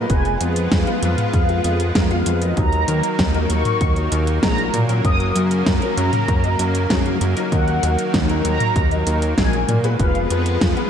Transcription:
Already playing: grand piano G#3 B3 F4 B4
0.10 analog synth bass F1, analog synth pad F3 G#3 B3, analog polysynth G#5, kick, closed hi-hat
0.25 closed hi-hat
0.41 analog synth bass F2, grand piano G#3 B3 F4 B4, closed hi-hat
0.56 closed hi-hat
0.71 analog synth bass F2, analog polysynth F5, kick, snare, closed hi-hat
0.87 grand piano G#3 B3 F4 B4, closed hi-hat
1.03 analog synth bass F2, closed hi-hat
1.18 closed hi-hat, mid tom
1.33 analog synth bass F2, kick, closed hi-hat
1.49 grand piano G#3 B3 F4 F5, closed hi-hat
1.64 analog synth bass F2, closed hi-hat
1.80 closed hi-hat
1.95 analog synth bass F2, grand piano G#3 B3 F4 A#4, kick, snare, closed hi-hat
2.11 grand piano G#3 B3 F4 F5, closed hi-hat
2.26 analog synth bass F2, closed hi-hat
2.42 grand piano F#3 A#3 D#4 D#5, closed hi-hat
2.57 analog synth bass D#2, analog synth pad D#3 F#3 A#3, analog polysynth A#5, kick, closed hi-hat
2.73 closed hi-hat
2.88 analog synth bass D#2, grand piano F#3 A#3 D#4 A#4, closed hi-hat
3.03 closed hi-hat
3.19 analog synth bass D#2, kick, snare, closed hi-hat
3.34 grand piano F#3 A#3 D#4 A#4, closed hi-hat
3.50 analog synth bass D#2, analog polysynth C#6, closed hi-hat
3.65 closed hi-hat, mid tom
3.81 analog synth bass D#2, kick, closed hi-hat
3.96 grand piano F#3 A#3 D#4 D#5, closed hi-hat
4.12 analog synth bass D#2, closed hi-hat
4.27 closed hi-hat
4.43 analog synth bass A#1, grand piano F#3 A#3 D#4 G#4, analog polysynth A#5, kick, snare, closed hi-hat
4.58 closed hi-hat
4.74 analog synth bass A#2, closed hi-hat, mid tom
4.89 grand piano F#3 A#3 C#4 A#4, closed hi-hat
5.05 analog synth bass F#1, analog synth pad C#3, analog polysynth D#6, kick, closed hi-hat
5.20 closed hi-hat
5.36 analog synth bass F#2, grand piano F#3 A#3 C#4 A#4, closed hi-hat
5.51 closed hi-hat
5.66 analog synth bass F#2, analog polysynth A#5, kick, snare, closed hi-hat
5.82 grand piano F#3 A#3 C#4 A#4, closed hi-hat
5.97 analog synth bass F#2, closed hi-hat
6.13 closed hi-hat, mid tom
6.28 analog synth bass F#2, kick, closed hi-hat
6.44 grand piano F#3 A#3 C#4 D#5, closed hi-hat
6.59 analog synth bass F#2, closed hi-hat
6.75 closed hi-hat
6.90 analog synth bass F#2, grand piano F#3 A#3 C#4 G#4, kick, snare, closed hi-hat
7.06 closed hi-hat
7.21 analog synth bass F#2, closed hi-hat
7.37 grand piano F#3 A#3 D#4 A#4, closed hi-hat
7.52 analog synth bass D#2, analog synth pad D#3, analog polysynth F#5, kick, closed hi-hat
7.68 closed hi-hat
7.83 analog synth bass D#2, grand piano F#3 A#3 D#4 A#4, closed hi-hat
7.99 closed hi-hat
8.14 analog synth bass D#2, kick, snare, closed hi-hat
8.29 grand piano F#3 A#3 D#4 A#4, closed hi-hat
8.45 analog synth bass D#2, analog polysynth A#5, closed hi-hat
8.60 closed hi-hat, mid tom
8.76 analog synth bass D#2, kick, closed hi-hat
8.91 grand piano F#3 A#3 D#4 D#5, closed hi-hat
9.07 analog synth bass D#2, closed hi-hat
9.22 closed hi-hat
9.38 analog synth bass A#1, grand piano F#3 A#3 D#4 G#4, analog polysynth G#5, kick, snare, closed hi-hat
9.53 closed hi-hat
9.69 analog synth bass A#2, closed hi-hat, mid tom
9.84 grand piano G#3 B3 F4 B4, closed hi-hat
9.99 analog synth bass F1, analog synth pad F3 G#3 B3, analog polysynth F5, kick, closed hi-hat
10.15 closed hi-hat
10.30 analog synth bass F2, grand piano G#3 B3 F4 B4, closed hi-hat
10.46 closed hi-hat
10.61 analog synth bass F2, analog polysynth F5, kick, snare, closed hi-hat
10.77 grand piano G#3 B3 F4 B4, closed hi-hat

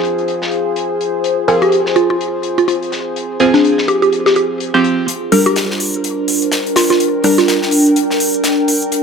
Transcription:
Already playing: synth stab F3 C4 G#4, synth pluck F4, ambient pad F4 G#4 C5
0.05 closed hi-hat
0.18 closed hi-hat
0.28 closed hi-hat
0.42 snare
0.51 closed hi-hat
0.76 closed hi-hat
1.01 closed hi-hat
1.24 closed hi-hat
1.48 synth stab F3 C4 G#4, synth pluck A#4, closed hi-hat
1.62 synth pluck G4, closed hi-hat
1.72 closed hi-hat
1.86 snare
1.96 synth pluck F4, closed hi-hat
2.10 synth pluck F4
2.21 closed hi-hat
2.43 closed hi-hat
2.58 synth pluck F4, closed hi-hat
2.68 synth pluck F4, closed hi-hat
2.82 closed hi-hat
2.92 snare, closed hi-hat
3.16 closed hi-hat
3.40 synth stab F3 C4 G#4, closed hi-hat
3.54 synth pluck D4, snare
3.64 closed hi-hat
3.78 snare
3.88 synth pluck G4, closed hi-hat
4.02 synth pluck G4, closed hi-hat
4.12 closed hi-hat
4.26 synth pluck G4, snare
4.36 synth pluck G4, closed hi-hat
4.60 closed hi-hat
4.74 synth stab F3 C4 G4
4.84 closed hi-hat
5.08 ambient pad D4, closed hi-hat
5.32 synth stab G3 D4 A#4, synth pluck A#4, ambient pad A#4, closed hi-hat, open hi-hat
5.46 synth pluck G4, closed hi-hat
5.56 snare, closed hi-hat
5.71 snare
5.80 closed hi-hat, open hi-hat
5.94 closed hi-hat
6.04 closed hi-hat
6.28 closed hi-hat, open hi-hat
6.34 ambient pad G5
6.42 closed hi-hat
6.52 snare, closed hi-hat
6.66 closed hi-hat
6.76 synth pluck F4, snare, closed hi-hat, open hi-hat
6.90 synth pluck F4, snare, closed hi-hat
7.00 closed hi-hat
7.24 synth stab G3 D4 A#4, synth pluck D4, closed hi-hat, open hi-hat
7.38 synth pluck F4, snare, closed hi-hat
7.48 snare, closed hi-hat
7.62 snare
7.71 closed hi-hat, open hi-hat
7.86 closed hi-hat
7.96 closed hi-hat
8.11 snare
8.20 closed hi-hat, open hi-hat
8.34 closed hi-hat
8.44 snare, closed hi-hat
8.68 closed hi-hat, open hi-hat
8.82 closed hi-hat
8.92 closed hi-hat

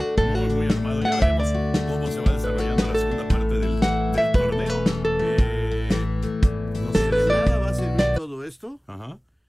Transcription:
Already playing: steel-string acoustic guitar D3 A3
0.00 steel-string acoustic guitar D4, nylon-string guitar F#4
0.17 upright bass A1, steel-string acoustic guitar A2, nylon-string guitar A4, kick, closed hi-hat
0.35 nylon-string guitar F#4
0.50 steel-string acoustic guitar D4, closed hi-hat
0.70 steel-string acoustic guitar A3, snare, closed hi-hat
1.01 steel-string acoustic guitar B3, nylon-string guitar F#5
1.12 steel-string acoustic guitar D4
1.22 upright bass D2, steel-string acoustic guitar D3, nylon-string guitar E5, kick, closed hi-hat
1.40 nylon-string guitar D5
1.54 steel-string acoustic guitar F#4
1.74 steel-string acoustic guitar A3, snare, closed hi-hat
2.06 steel-string acoustic guitar D4, closed hi-hat
2.26 upright bass A1, steel-string acoustic guitar A2, kick, closed hi-hat
2.44 nylon-string guitar B4
2.58 steel-string acoustic guitar F#4, nylon-string guitar A4, closed hi-hat
2.78 steel-string acoustic guitar A3, nylon-string guitar B4, snare, closed hi-hat
2.94 nylon-string guitar A4
3.11 steel-string acoustic guitar D4
3.30 upright bass A1, steel-string acoustic guitar A2, kick, closed hi-hat
3.63 steel-string acoustic guitar E4
3.82 steel-string acoustic guitar E3, nylon-string guitar F#5, snare, closed hi-hat
4.14 steel-string acoustic guitar A3, nylon-string guitar E5, closed hi-hat
4.34 upright bass E1, steel-string acoustic guitar E2, nylon-string guitar B4, kick, closed hi-hat
4.52 nylon-string guitar A4
4.66 steel-string acoustic guitar C#4, nylon-string guitar B4, closed hi-hat
4.86 steel-string acoustic guitar E3, nylon-string guitar A4, snare, closed hi-hat
5.05 nylon-string guitar A4
5.19 steel-string acoustic guitar A3
5.38 upright bass A1, steel-string acoustic guitar A2, kick, closed hi-hat
5.71 steel-string acoustic guitar E4
5.90 steel-string acoustic guitar E3, snare, closed hi-hat
6.22 steel-string acoustic guitar A3, closed hi-hat
6.43 upright bass G#1, steel-string acoustic guitar E2, kick, closed hi-hat
6.75 steel-string acoustic guitar E4, closed hi-hat
6.95 upright bass A1, steel-string acoustic guitar E3, nylon-string guitar A4, snare, closed hi-hat
7.12 nylon-string guitar B4
7.27 steel-string acoustic guitar A3, nylon-string guitar D5
7.46 upright bass B1, steel-string acoustic guitar B2, kick, closed hi-hat
7.78 steel-string acoustic guitar F#4
7.98 steel-string acoustic guitar D#3, nylon-string guitar D5, snare, closed hi-hat

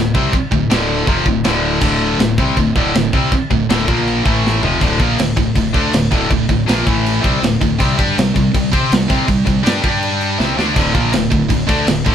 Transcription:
Already playing: fingered electric bass D1, distorted electric guitar D2 A2
0.14 fingered electric bass C2, distorted electric guitar C3 G3 C4, kick
0.32 muted distorted electric guitar stroke, muted fingered electric bass stroke, kick, china
0.52 fingered electric bass D1, distorted electric guitar D2 A2, kick
0.70 fingered electric bass D1, distorted electric guitar D2 A2 D3, snare, china
1.07 fingered electric bass F1, distorted electric guitar F2 C3 F3, kick, china
1.26 fingered electric bass D1, distorted electric guitar D2 A2, kick
1.44 fingered electric bass D1, distorted electric guitar D2 A2 D3, snare, china
1.81 fingered electric bass D1, distorted electric guitar D2 A2 D3, kick, crash, china
2.19 fingered electric bass D1, distorted electric guitar D2 A2, snare, china
2.38 fingered electric bass C2, distorted electric guitar C3 G3 C4, kick
2.57 fingered electric bass D1, distorted electric guitar D2 A2, kick, china
2.76 fingered electric bass D1, distorted electric guitar D2 A2 D3, kick
2.94 fingered electric bass D1, distorted electric guitar D2 A2, snare, china
3.13 fingered electric bass C2, distorted electric guitar C3 G3 C4, kick
3.32 muted fingered electric bass stroke, muted distorted electric guitar stroke, kick, china
3.50 fingered electric bass D1, distorted electric guitar D2 A2, kick
3.68 fingered electric bass D1, distorted electric guitar D2 A2 D3, snare, china
3.87 fingered electric bass A#1, distorted electric guitar A#2 F3 A#3, kick
4.07 china
4.24 fingered electric bass A1, distorted electric guitar A2 E3 A3, kick
4.46 snare
4.62 fingered electric bass F1, distorted electric guitar F2 C3 F3, floor tom
4.80 fingered electric bass D1, distorted electric guitar D2 A2 D3, kick, crash
4.99 fingered electric bass A#1, distorted electric guitar A#2 F3 A#3, kick, crash
5.19 fingered electric bass D1, distorted electric guitar D2 A2, snare, crash
5.36 fingered electric bass D1, distorted electric guitar D2 A2, kick, crash
5.55 fingered electric bass D1, distorted electric guitar D2 A2, kick, crash
5.73 fingered electric bass D2, distorted electric guitar D3 A3 D4, kick, crash
5.92 fingered electric bass D1, distorted electric guitar D2 A2, snare, crash
6.11 fingered electric bass D1, distorted electric guitar D2 A2 D3, kick, crash
6.30 fingered electric bass D1, distorted electric guitar D2 A2, kick, crash
6.49 fingered electric bass D1, distorted electric guitar D2 A2, kick, crash
6.66 fingered electric bass A#1, distorted electric guitar A#2 F3 A#3, snare, crash
6.85 fingered electric bass A1, distorted electric guitar A2 E3 A3, kick, crash
7.06 crash
7.21 fingered electric bass C2, distorted electric guitar C3 G3 C4, kick
7.25 crash
7.40 fingered electric bass D1, distorted electric guitar D2 A2, crash
7.44 snare
7.60 fingered electric bass D1, distorted electric guitar D2 A2, kick, crash
7.78 fingered electric bass C2, distorted electric guitar C3 G3 C4, kick, crash
7.97 fingered electric bass G2, distorted electric guitar G3 D4 G4, kick, crash
8.15 fingered electric bass C2, distorted electric guitar C3 G3, snare, crash
8.34 fingered electric bass C2, distorted electric guitar C3 G3, kick, crash
8.54 fingered electric bass C2, distorted electric guitar C3 G3, kick, crash
8.73 fingered electric bass C3, distorted electric guitar C4 G4 C5, kick, crash
8.91 fingered electric bass C2, distorted electric guitar C3 G3, snare, crash
9.08 fingered electric bass C2, distorted electric guitar C3 G3 C4, kick, crash
9.27 fingered electric bass C2, distorted electric guitar C3 G3, kick, crash
9.45 fingered electric bass C2, distorted electric guitar C3 G3, kick, crash
9.63 fingered electric bass G2, distorted electric guitar G3 D4 G4, snare, crash
9.82 fingered electric bass G2, distorted electric guitar G3 D4 G4, kick, crash
10.03 crash
10.21 crash
10.39 fingered electric bass C2, distorted electric guitar C3 G3 C4, snare
10.58 fingered electric bass D2, distorted electric guitar D3 A3 D4, snare
10.75 fingered electric bass D1, distorted electric guitar D2 A2 D3, kick, crash
10.93 fingered electric bass A#1, distorted electric guitar A#2 F3 A#3, kick, crash
11.12 fingered electric bass D1, distorted electric guitar D2 A2, snare, crash
11.31 fingered electric bass D1, distorted electric guitar D2 A2, kick, crash
11.49 fingered electric bass D1, distorted electric guitar D2 A2, kick, crash
11.67 fingered electric bass D2, distorted electric guitar D3 A3 D4, kick, crash
11.87 fingered electric bass D1, distorted electric guitar D2 A2, snare, crash
12.06 fingered electric bass D1, distorted electric guitar D2 A2 D3, kick, crash

